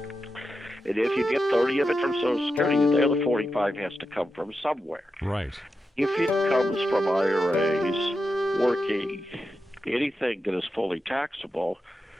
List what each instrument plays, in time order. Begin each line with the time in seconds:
Already playing: guzheng A2
1.02 dizi G4
1.17 dizi A4
1.34 dizi G4
1.84 dizi F4
2.29 dizi D4
2.57 guzheng D3, dizi D4
6.00 dizi G4
6.15 dizi A4
6.28 guzheng G3, dizi G4
6.72 dizi G4 A4
7.21 dizi A4
7.48 dizi G4 A4
7.53 guzheng G3
7.83 dizi F4
8.16 dizi G4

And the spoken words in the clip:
And if you get thirty of it from Social Security, the other forty-five has to come from somewhere. Right. If it comes from IRAs, working, anything that is fully taxable,